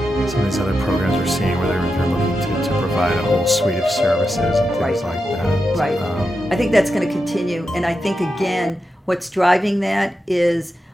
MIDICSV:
0, 0, Header, 1, 10, 480
1, 0, Start_track
1, 0, Tempo, 364742
1, 1404, Time_signature, 3, 2, 24, 8
1, 7634, Tempo, 371978
1, 11374, End_track
2, 0, Start_track
2, 0, Title_t, "Xylophone"
2, 0, Program_c, 0, 13
2, 10053, Note_on_c, 0, 84, 61
2, 10495, Note_off_c, 0, 84, 0
2, 10523, Note_on_c, 0, 82, 52
2, 10745, Note_off_c, 0, 82, 0
2, 10759, Note_on_c, 0, 80, 64
2, 10982, Note_off_c, 0, 80, 0
2, 10994, Note_on_c, 0, 79, 58
2, 11218, Note_off_c, 0, 79, 0
2, 11237, Note_on_c, 0, 77, 58
2, 11374, Note_off_c, 0, 77, 0
2, 11374, End_track
3, 0, Start_track
3, 0, Title_t, "Violin section"
3, 0, Program_c, 1, 48
3, 0, Note_on_c, 1, 75, 47
3, 0, Note_on_c, 1, 84, 51
3, 172, Note_off_c, 1, 75, 0
3, 176, Note_off_c, 1, 84, 0
3, 188, Note_on_c, 1, 75, 50
3, 191, Note_on_c, 1, 84, 51
3, 419, Note_off_c, 1, 84, 0
3, 420, Note_off_c, 1, 75, 0
3, 434, Note_on_c, 1, 84, 41
3, 436, Note_on_c, 1, 75, 42
3, 667, Note_off_c, 1, 84, 0
3, 669, Note_off_c, 1, 75, 0
3, 683, Note_on_c, 1, 84, 39
3, 685, Note_on_c, 1, 75, 38
3, 903, Note_off_c, 1, 75, 0
3, 905, Note_off_c, 1, 84, 0
3, 918, Note_on_c, 1, 75, 44
3, 921, Note_on_c, 1, 84, 43
3, 1146, Note_off_c, 1, 84, 0
3, 1149, Note_off_c, 1, 75, 0
3, 1162, Note_on_c, 1, 84, 45
3, 1165, Note_on_c, 1, 75, 48
3, 1389, Note_off_c, 1, 84, 0
3, 1400, Note_off_c, 1, 75, 0
3, 1404, Note_on_c, 1, 84, 59
3, 1409, Note_on_c, 1, 77, 55
3, 1626, Note_off_c, 1, 84, 0
3, 1630, Note_off_c, 1, 77, 0
3, 1642, Note_on_c, 1, 84, 51
3, 1646, Note_on_c, 1, 77, 53
3, 1873, Note_off_c, 1, 84, 0
3, 1881, Note_off_c, 1, 77, 0
3, 1889, Note_on_c, 1, 84, 46
3, 1896, Note_on_c, 1, 77, 51
3, 2119, Note_off_c, 1, 84, 0
3, 2122, Note_off_c, 1, 77, 0
3, 2135, Note_on_c, 1, 84, 44
3, 2138, Note_on_c, 1, 77, 45
3, 2354, Note_off_c, 1, 84, 0
3, 2356, Note_off_c, 1, 77, 0
3, 2370, Note_on_c, 1, 84, 42
3, 2372, Note_on_c, 1, 77, 48
3, 2594, Note_off_c, 1, 84, 0
3, 2597, Note_off_c, 1, 77, 0
3, 2610, Note_on_c, 1, 84, 48
3, 2613, Note_on_c, 1, 77, 49
3, 2827, Note_off_c, 1, 77, 0
3, 2830, Note_off_c, 1, 84, 0
3, 2843, Note_on_c, 1, 77, 56
3, 2845, Note_on_c, 1, 84, 58
3, 3068, Note_off_c, 1, 77, 0
3, 3074, Note_off_c, 1, 84, 0
3, 3084, Note_on_c, 1, 77, 56
3, 3089, Note_on_c, 1, 84, 54
3, 3308, Note_off_c, 1, 77, 0
3, 3314, Note_off_c, 1, 84, 0
3, 3323, Note_on_c, 1, 77, 48
3, 3329, Note_on_c, 1, 84, 44
3, 3533, Note_off_c, 1, 84, 0
3, 3537, Note_off_c, 1, 77, 0
3, 3548, Note_on_c, 1, 84, 48
3, 3553, Note_on_c, 1, 77, 53
3, 3769, Note_off_c, 1, 77, 0
3, 3769, Note_off_c, 1, 84, 0
3, 3785, Note_on_c, 1, 77, 50
3, 3785, Note_on_c, 1, 84, 48
3, 4004, Note_off_c, 1, 77, 0
3, 4008, Note_off_c, 1, 84, 0
3, 4020, Note_on_c, 1, 77, 57
3, 4024, Note_on_c, 1, 84, 54
3, 4260, Note_off_c, 1, 77, 0
3, 4262, Note_off_c, 1, 84, 0
3, 4743, Note_on_c, 1, 84, 57
3, 4747, Note_on_c, 1, 77, 54
3, 5105, Note_off_c, 1, 84, 0
3, 5108, Note_off_c, 1, 77, 0
3, 5225, Note_on_c, 1, 77, 60
3, 5230, Note_on_c, 1, 84, 56
3, 5585, Note_off_c, 1, 77, 0
3, 5587, Note_off_c, 1, 84, 0
3, 6195, Note_on_c, 1, 82, 45
3, 6197, Note_on_c, 1, 77, 54
3, 6552, Note_off_c, 1, 82, 0
3, 6553, Note_off_c, 1, 77, 0
3, 6678, Note_on_c, 1, 77, 51
3, 6678, Note_on_c, 1, 82, 47
3, 7033, Note_off_c, 1, 77, 0
3, 7033, Note_off_c, 1, 82, 0
3, 7640, Note_on_c, 1, 75, 46
3, 7644, Note_on_c, 1, 82, 48
3, 7992, Note_off_c, 1, 75, 0
3, 7994, Note_off_c, 1, 82, 0
3, 8122, Note_on_c, 1, 75, 40
3, 8123, Note_on_c, 1, 83, 42
3, 8474, Note_off_c, 1, 75, 0
3, 8475, Note_off_c, 1, 83, 0
3, 9080, Note_on_c, 1, 77, 37
3, 9084, Note_on_c, 1, 82, 35
3, 9439, Note_off_c, 1, 77, 0
3, 9441, Note_off_c, 1, 82, 0
3, 9561, Note_on_c, 1, 77, 34
3, 9562, Note_on_c, 1, 82, 36
3, 9923, Note_off_c, 1, 77, 0
3, 9924, Note_off_c, 1, 82, 0
3, 10520, Note_on_c, 1, 63, 39
3, 10876, Note_off_c, 1, 63, 0
3, 10998, Note_on_c, 1, 63, 38
3, 11352, Note_off_c, 1, 63, 0
3, 11374, End_track
4, 0, Start_track
4, 0, Title_t, "Violin section"
4, 0, Program_c, 2, 48
4, 0, Note_on_c, 2, 75, 56
4, 903, Note_off_c, 2, 75, 0
4, 928, Note_on_c, 2, 75, 60
4, 1398, Note_off_c, 2, 75, 0
4, 1413, Note_on_c, 2, 72, 52
4, 1881, Note_off_c, 2, 72, 0
4, 1896, Note_on_c, 2, 68, 66
4, 2838, Note_on_c, 2, 72, 67
4, 2848, Note_off_c, 2, 68, 0
4, 3777, Note_off_c, 2, 72, 0
4, 3802, Note_on_c, 2, 75, 74
4, 4266, Note_off_c, 2, 75, 0
4, 4268, Note_on_c, 2, 77, 62
4, 4726, Note_off_c, 2, 77, 0
4, 4742, Note_on_c, 2, 77, 75
4, 5687, Note_off_c, 2, 77, 0
4, 5710, Note_on_c, 2, 74, 60
4, 6654, Note_off_c, 2, 74, 0
4, 6680, Note_on_c, 2, 77, 67
4, 7147, Note_off_c, 2, 77, 0
4, 7149, Note_on_c, 2, 75, 53
4, 7623, Note_off_c, 2, 75, 0
4, 7630, Note_on_c, 2, 77, 61
4, 8099, Note_off_c, 2, 77, 0
4, 8111, Note_on_c, 2, 75, 53
4, 8582, Note_off_c, 2, 75, 0
4, 8593, Note_on_c, 2, 74, 39
4, 9781, Note_off_c, 2, 74, 0
4, 10528, Note_on_c, 2, 67, 45
4, 10881, Note_off_c, 2, 67, 0
4, 11008, Note_on_c, 2, 67, 45
4, 11358, Note_off_c, 2, 67, 0
4, 11374, End_track
5, 0, Start_track
5, 0, Title_t, "French horn section"
5, 0, Program_c, 3, 60
5, 0, Note_on_c, 3, 68, 71
5, 310, Note_on_c, 3, 67, 61
5, 315, Note_off_c, 3, 68, 0
5, 366, Note_off_c, 3, 67, 0
5, 429, Note_on_c, 3, 65, 65
5, 539, Note_off_c, 3, 65, 0
5, 679, Note_on_c, 3, 63, 63
5, 787, Note_off_c, 3, 63, 0
5, 923, Note_on_c, 3, 60, 67
5, 1143, Note_on_c, 3, 63, 65
5, 1158, Note_off_c, 3, 60, 0
5, 1256, Note_off_c, 3, 63, 0
5, 1396, Note_on_c, 3, 65, 78
5, 1506, Note_off_c, 3, 65, 0
5, 1648, Note_on_c, 3, 67, 70
5, 1756, Note_off_c, 3, 67, 0
5, 1895, Note_on_c, 3, 65, 78
5, 2001, Note_off_c, 3, 65, 0
5, 2138, Note_on_c, 3, 63, 75
5, 2243, Note_off_c, 3, 63, 0
5, 2365, Note_on_c, 3, 61, 65
5, 2676, Note_on_c, 3, 60, 68
5, 2678, Note_off_c, 3, 61, 0
5, 2836, Note_off_c, 3, 60, 0
5, 2841, Note_on_c, 3, 65, 77
5, 3003, Note_off_c, 3, 65, 0
5, 3216, Note_on_c, 3, 63, 67
5, 3326, Note_off_c, 3, 63, 0
5, 3340, Note_on_c, 3, 61, 81
5, 3564, Note_on_c, 3, 60, 72
5, 3570, Note_off_c, 3, 61, 0
5, 3670, Note_off_c, 3, 60, 0
5, 3802, Note_on_c, 3, 60, 75
5, 4033, Note_off_c, 3, 60, 0
5, 4052, Note_on_c, 3, 68, 71
5, 4155, Note_off_c, 3, 68, 0
5, 4291, Note_on_c, 3, 72, 91
5, 4395, Note_off_c, 3, 72, 0
5, 4525, Note_on_c, 3, 72, 82
5, 4630, Note_off_c, 3, 72, 0
5, 4762, Note_on_c, 3, 74, 82
5, 4868, Note_off_c, 3, 74, 0
5, 5005, Note_on_c, 3, 75, 84
5, 5111, Note_off_c, 3, 75, 0
5, 5242, Note_on_c, 3, 74, 84
5, 5472, Note_off_c, 3, 74, 0
5, 5481, Note_on_c, 3, 72, 75
5, 5586, Note_off_c, 3, 72, 0
5, 5725, Note_on_c, 3, 77, 91
5, 5953, Note_off_c, 3, 77, 0
5, 5954, Note_on_c, 3, 74, 84
5, 6061, Note_off_c, 3, 74, 0
5, 6199, Note_on_c, 3, 72, 78
5, 6306, Note_off_c, 3, 72, 0
5, 6420, Note_on_c, 3, 70, 75
5, 6531, Note_off_c, 3, 70, 0
5, 6671, Note_on_c, 3, 65, 76
5, 6780, Note_off_c, 3, 65, 0
5, 6913, Note_on_c, 3, 68, 71
5, 7021, Note_off_c, 3, 68, 0
5, 7158, Note_on_c, 3, 70, 86
5, 7265, Note_off_c, 3, 70, 0
5, 7393, Note_on_c, 3, 72, 68
5, 7630, Note_off_c, 3, 72, 0
5, 7640, Note_on_c, 3, 70, 63
5, 7871, Note_off_c, 3, 70, 0
5, 7876, Note_on_c, 3, 68, 61
5, 8105, Note_on_c, 3, 65, 60
5, 8108, Note_off_c, 3, 68, 0
5, 8343, Note_off_c, 3, 65, 0
5, 8364, Note_on_c, 3, 63, 47
5, 8599, Note_off_c, 3, 63, 0
5, 8599, Note_on_c, 3, 62, 58
5, 9784, Note_off_c, 3, 62, 0
5, 11374, End_track
6, 0, Start_track
6, 0, Title_t, "Viola section"
6, 0, Program_c, 4, 48
6, 0, Note_on_c, 4, 60, 53
6, 0, Note_on_c, 4, 68, 50
6, 177, Note_off_c, 4, 68, 0
6, 178, Note_off_c, 4, 60, 0
6, 193, Note_on_c, 4, 68, 50
6, 194, Note_on_c, 4, 60, 49
6, 422, Note_off_c, 4, 60, 0
6, 424, Note_off_c, 4, 68, 0
6, 438, Note_on_c, 4, 60, 45
6, 439, Note_on_c, 4, 68, 47
6, 665, Note_off_c, 4, 68, 0
6, 669, Note_off_c, 4, 60, 0
6, 681, Note_on_c, 4, 68, 47
6, 685, Note_on_c, 4, 60, 48
6, 902, Note_off_c, 4, 68, 0
6, 903, Note_off_c, 4, 60, 0
6, 918, Note_on_c, 4, 68, 50
6, 919, Note_on_c, 4, 60, 50
6, 1150, Note_off_c, 4, 60, 0
6, 1150, Note_off_c, 4, 68, 0
6, 1166, Note_on_c, 4, 60, 51
6, 1166, Note_on_c, 4, 68, 48
6, 1396, Note_off_c, 4, 60, 0
6, 1397, Note_off_c, 4, 68, 0
6, 1412, Note_on_c, 4, 60, 58
6, 1413, Note_on_c, 4, 68, 58
6, 1631, Note_off_c, 4, 60, 0
6, 1631, Note_off_c, 4, 68, 0
6, 1647, Note_on_c, 4, 60, 49
6, 1647, Note_on_c, 4, 68, 50
6, 1870, Note_off_c, 4, 60, 0
6, 1871, Note_off_c, 4, 68, 0
6, 1885, Note_on_c, 4, 60, 53
6, 1887, Note_on_c, 4, 68, 53
6, 2110, Note_off_c, 4, 68, 0
6, 2111, Note_off_c, 4, 60, 0
6, 2126, Note_on_c, 4, 60, 47
6, 2126, Note_on_c, 4, 68, 53
6, 2361, Note_off_c, 4, 60, 0
6, 2361, Note_off_c, 4, 68, 0
6, 2374, Note_on_c, 4, 68, 54
6, 2375, Note_on_c, 4, 60, 55
6, 2591, Note_off_c, 4, 68, 0
6, 2594, Note_off_c, 4, 60, 0
6, 2607, Note_on_c, 4, 68, 53
6, 2610, Note_on_c, 4, 60, 51
6, 2826, Note_off_c, 4, 68, 0
6, 2827, Note_off_c, 4, 60, 0
6, 2842, Note_on_c, 4, 68, 54
6, 2843, Note_on_c, 4, 60, 55
6, 3058, Note_off_c, 4, 60, 0
6, 3060, Note_off_c, 4, 68, 0
6, 3074, Note_on_c, 4, 60, 54
6, 3076, Note_on_c, 4, 68, 52
6, 3299, Note_off_c, 4, 60, 0
6, 3299, Note_off_c, 4, 68, 0
6, 3314, Note_on_c, 4, 68, 58
6, 3315, Note_on_c, 4, 60, 50
6, 3527, Note_off_c, 4, 68, 0
6, 3528, Note_off_c, 4, 60, 0
6, 3542, Note_on_c, 4, 68, 51
6, 3543, Note_on_c, 4, 60, 56
6, 3770, Note_off_c, 4, 60, 0
6, 3770, Note_off_c, 4, 68, 0
6, 3786, Note_on_c, 4, 60, 57
6, 3786, Note_on_c, 4, 68, 54
6, 4006, Note_off_c, 4, 60, 0
6, 4006, Note_off_c, 4, 68, 0
6, 4022, Note_on_c, 4, 60, 51
6, 4022, Note_on_c, 4, 68, 53
6, 4261, Note_off_c, 4, 60, 0
6, 4261, Note_off_c, 4, 68, 0
6, 4734, Note_on_c, 4, 60, 54
6, 4734, Note_on_c, 4, 68, 56
6, 5100, Note_off_c, 4, 60, 0
6, 5100, Note_off_c, 4, 68, 0
6, 5223, Note_on_c, 4, 60, 61
6, 5224, Note_on_c, 4, 68, 61
6, 5584, Note_off_c, 4, 60, 0
6, 5584, Note_off_c, 4, 68, 0
6, 6180, Note_on_c, 4, 62, 56
6, 6184, Note_on_c, 4, 70, 52
6, 6544, Note_off_c, 4, 62, 0
6, 6546, Note_off_c, 4, 70, 0
6, 6659, Note_on_c, 4, 70, 53
6, 6661, Note_on_c, 4, 62, 58
6, 7023, Note_off_c, 4, 70, 0
6, 7024, Note_off_c, 4, 62, 0
6, 7631, Note_on_c, 4, 63, 49
6, 7631, Note_on_c, 4, 70, 43
6, 7987, Note_off_c, 4, 63, 0
6, 7987, Note_off_c, 4, 70, 0
6, 8102, Note_on_c, 4, 63, 44
6, 8107, Note_on_c, 4, 68, 45
6, 8463, Note_off_c, 4, 63, 0
6, 8466, Note_off_c, 4, 68, 0
6, 9085, Note_on_c, 4, 58, 42
6, 9307, Note_off_c, 4, 58, 0
6, 9326, Note_on_c, 4, 60, 46
6, 9422, Note_off_c, 4, 60, 0
6, 9561, Note_on_c, 4, 58, 45
6, 9800, Note_off_c, 4, 58, 0
6, 9803, Note_on_c, 4, 56, 37
6, 9900, Note_off_c, 4, 56, 0
6, 10524, Note_on_c, 4, 58, 45
6, 10878, Note_off_c, 4, 58, 0
6, 10995, Note_on_c, 4, 58, 43
6, 11351, Note_off_c, 4, 58, 0
6, 11374, End_track
7, 0, Start_track
7, 0, Title_t, "Harp"
7, 0, Program_c, 5, 46
7, 0, Note_on_c, 5, 48, 45
7, 0, Note_on_c, 5, 56, 40
7, 0, Note_on_c, 5, 63, 36
7, 0, Note_on_c, 5, 72, 36
7, 1162, Note_on_c, 5, 41, 50
7, 1207, Note_off_c, 5, 56, 0
7, 1222, Note_on_c, 5, 56, 37
7, 1281, Note_on_c, 5, 65, 41
7, 1303, Note_off_c, 5, 48, 0
7, 1325, Note_off_c, 5, 72, 0
7, 1341, Note_on_c, 5, 72, 40
7, 1362, Note_off_c, 5, 63, 0
7, 2600, Note_on_c, 5, 44, 49
7, 2644, Note_off_c, 5, 56, 0
7, 2660, Note_on_c, 5, 56, 41
7, 2703, Note_off_c, 5, 65, 0
7, 2718, Note_on_c, 5, 65, 42
7, 2742, Note_off_c, 5, 41, 0
7, 2766, Note_off_c, 5, 72, 0
7, 2781, Note_on_c, 5, 72, 43
7, 4015, Note_off_c, 5, 44, 0
7, 4031, Note_on_c, 5, 44, 50
7, 4076, Note_off_c, 5, 56, 0
7, 4092, Note_on_c, 5, 56, 43
7, 4136, Note_off_c, 5, 65, 0
7, 4151, Note_on_c, 5, 65, 47
7, 4195, Note_off_c, 5, 72, 0
7, 4211, Note_on_c, 5, 72, 39
7, 5456, Note_off_c, 5, 44, 0
7, 5472, Note_on_c, 5, 44, 48
7, 5529, Note_on_c, 5, 58, 43
7, 5588, Note_on_c, 5, 62, 36
7, 5649, Note_on_c, 5, 70, 46
7, 5699, Note_off_c, 5, 72, 0
7, 6912, Note_on_c, 5, 43, 41
7, 6955, Note_off_c, 5, 58, 0
7, 6971, Note_on_c, 5, 58, 37
7, 7032, Note_on_c, 5, 63, 36
7, 7053, Note_off_c, 5, 44, 0
7, 7075, Note_off_c, 5, 70, 0
7, 7082, Note_off_c, 5, 56, 0
7, 7090, Note_on_c, 5, 70, 41
7, 7111, Note_off_c, 5, 62, 0
7, 7112, Note_off_c, 5, 65, 0
7, 7876, Note_on_c, 5, 44, 37
7, 7934, Note_on_c, 5, 56, 35
7, 7976, Note_off_c, 5, 63, 0
7, 7992, Note_on_c, 5, 63, 33
7, 8012, Note_off_c, 5, 43, 0
7, 8041, Note_off_c, 5, 58, 0
7, 8051, Note_on_c, 5, 71, 32
7, 8099, Note_off_c, 5, 70, 0
7, 8362, Note_on_c, 5, 46, 36
7, 8419, Note_on_c, 5, 53, 28
7, 8478, Note_on_c, 5, 58, 26
7, 8494, Note_off_c, 5, 44, 0
7, 8523, Note_off_c, 5, 56, 0
7, 8533, Note_on_c, 5, 70, 25
7, 8552, Note_off_c, 5, 63, 0
7, 8581, Note_off_c, 5, 71, 0
7, 9951, Note_off_c, 5, 46, 0
7, 9980, Note_off_c, 5, 53, 0
7, 10044, Note_on_c, 5, 51, 45
7, 10270, Note_off_c, 5, 58, 0
7, 10285, Note_on_c, 5, 58, 37
7, 10523, Note_on_c, 5, 67, 35
7, 10764, Note_on_c, 5, 82, 34
7, 10982, Note_off_c, 5, 70, 0
7, 10998, Note_on_c, 5, 70, 35
7, 11223, Note_off_c, 5, 67, 0
7, 11238, Note_on_c, 5, 67, 34
7, 11374, Note_off_c, 5, 51, 0
7, 11374, Note_off_c, 5, 58, 0
7, 11374, Note_off_c, 5, 67, 0
7, 11374, Note_off_c, 5, 70, 0
7, 11374, Note_off_c, 5, 82, 0
7, 11374, End_track
8, 0, Start_track
8, 0, Title_t, "Cello section"
8, 0, Program_c, 6, 48
8, 194, Note_on_c, 6, 48, 51
8, 291, Note_off_c, 6, 48, 0
8, 440, Note_on_c, 6, 48, 51
8, 536, Note_off_c, 6, 48, 0
8, 680, Note_on_c, 6, 48, 54
8, 776, Note_off_c, 6, 48, 0
8, 920, Note_on_c, 6, 48, 56
8, 1017, Note_off_c, 6, 48, 0
8, 1162, Note_on_c, 6, 48, 48
8, 1258, Note_off_c, 6, 48, 0
8, 1407, Note_on_c, 6, 41, 55
8, 1503, Note_off_c, 6, 41, 0
8, 1650, Note_on_c, 6, 41, 50
8, 1745, Note_off_c, 6, 41, 0
8, 1885, Note_on_c, 6, 41, 61
8, 1981, Note_off_c, 6, 41, 0
8, 2123, Note_on_c, 6, 41, 59
8, 2220, Note_off_c, 6, 41, 0
8, 2363, Note_on_c, 6, 41, 55
8, 2459, Note_off_c, 6, 41, 0
8, 2601, Note_on_c, 6, 41, 58
8, 2697, Note_off_c, 6, 41, 0
8, 2843, Note_on_c, 6, 44, 57
8, 2938, Note_off_c, 6, 44, 0
8, 3083, Note_on_c, 6, 44, 53
8, 3179, Note_off_c, 6, 44, 0
8, 3324, Note_on_c, 6, 44, 64
8, 3419, Note_off_c, 6, 44, 0
8, 3565, Note_on_c, 6, 44, 57
8, 3659, Note_off_c, 6, 44, 0
8, 3801, Note_on_c, 6, 44, 66
8, 3895, Note_off_c, 6, 44, 0
8, 4041, Note_on_c, 6, 44, 58
8, 4135, Note_off_c, 6, 44, 0
8, 4272, Note_on_c, 6, 44, 71
8, 4650, Note_off_c, 6, 44, 0
8, 5708, Note_on_c, 6, 44, 70
8, 6089, Note_off_c, 6, 44, 0
8, 7159, Note_on_c, 6, 43, 63
8, 7537, Note_off_c, 6, 43, 0
8, 8113, Note_on_c, 6, 44, 54
8, 8492, Note_off_c, 6, 44, 0
8, 8598, Note_on_c, 6, 46, 48
8, 8980, Note_off_c, 6, 46, 0
8, 10528, Note_on_c, 6, 67, 49
8, 10969, Note_off_c, 6, 67, 0
8, 11005, Note_on_c, 6, 63, 50
8, 11374, Note_off_c, 6, 63, 0
8, 11374, End_track
9, 0, Start_track
9, 0, Title_t, "Double bass section"
9, 0, Program_c, 7, 48
9, 209, Note_on_c, 7, 36, 52
9, 303, Note_off_c, 7, 36, 0
9, 450, Note_on_c, 7, 36, 49
9, 544, Note_off_c, 7, 36, 0
9, 695, Note_on_c, 7, 36, 58
9, 788, Note_off_c, 7, 36, 0
9, 924, Note_on_c, 7, 36, 57
9, 1020, Note_off_c, 7, 36, 0
9, 1170, Note_on_c, 7, 36, 47
9, 1265, Note_off_c, 7, 36, 0
9, 1411, Note_on_c, 7, 29, 57
9, 1506, Note_off_c, 7, 29, 0
9, 1650, Note_on_c, 7, 29, 61
9, 1745, Note_off_c, 7, 29, 0
9, 1887, Note_on_c, 7, 29, 54
9, 1983, Note_off_c, 7, 29, 0
9, 2126, Note_on_c, 7, 29, 54
9, 2222, Note_off_c, 7, 29, 0
9, 2362, Note_on_c, 7, 29, 62
9, 2458, Note_off_c, 7, 29, 0
9, 2600, Note_on_c, 7, 29, 56
9, 2696, Note_off_c, 7, 29, 0
9, 2845, Note_on_c, 7, 32, 68
9, 2940, Note_off_c, 7, 32, 0
9, 3075, Note_on_c, 7, 32, 59
9, 3173, Note_off_c, 7, 32, 0
9, 3306, Note_on_c, 7, 32, 54
9, 3405, Note_off_c, 7, 32, 0
9, 3555, Note_on_c, 7, 32, 57
9, 3651, Note_off_c, 7, 32, 0
9, 3797, Note_on_c, 7, 32, 62
9, 3892, Note_off_c, 7, 32, 0
9, 4032, Note_on_c, 7, 32, 62
9, 4127, Note_off_c, 7, 32, 0
9, 4266, Note_on_c, 7, 32, 75
9, 4647, Note_off_c, 7, 32, 0
9, 5708, Note_on_c, 7, 32, 75
9, 6089, Note_off_c, 7, 32, 0
9, 7160, Note_on_c, 7, 31, 69
9, 7537, Note_off_c, 7, 31, 0
9, 8119, Note_on_c, 7, 32, 49
9, 8495, Note_off_c, 7, 32, 0
9, 8602, Note_on_c, 7, 34, 49
9, 8982, Note_off_c, 7, 34, 0
9, 10049, Note_on_c, 7, 39, 48
9, 10426, Note_off_c, 7, 39, 0
9, 11374, End_track
10, 0, Start_track
10, 0, Title_t, "Drums"
10, 10056, Note_on_c, 9, 81, 33
10, 10185, Note_off_c, 9, 81, 0
10, 11374, End_track
0, 0, End_of_file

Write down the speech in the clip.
some of these other programs we're seeing where they're, they're looking to, to provide a whole suite of services and things right. like that. Right. Um, I think that's going to continue. And I think, again, what's driving that is